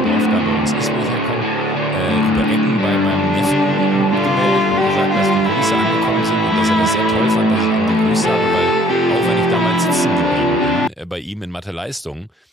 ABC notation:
X:1
M:4/4
L:1/8
Q:1/4=88
K:Dm
V:1 name="Violin"
C z6 z | D4 F2 G F | E2 E4- E z | A2 G2 E D2 D |]
V:2 name="Overdriven electric guitar" clef=bass
[D,,A,,D,] [D,,A,,D,] [D,,A,,D,] [D,,A,,D,] [D,,A,,D,] [D,,A,,D,] [D,,A,,D,] [D,,A,,D,] | [G,,D,G,] [G,,D,G,] [G,,D,G,] [G,,D,G,] [G,,D,G,] [G,,D,G,] [G,,D,G,] [G,,D,G,] | [A,,E,A,] [A,,E,A,] [A,,E,A,] [A,,E,A,] [A,,E,A,] [A,,E,A,] [A,,E,A,] [A,,E,A,] | [F,,C,F,] [F,,C,F,] [F,,C,F,] [F,,C,F,] [F,,C,F,] [F,,C,F,] [F,,C,F,] [F,,C,F,] |]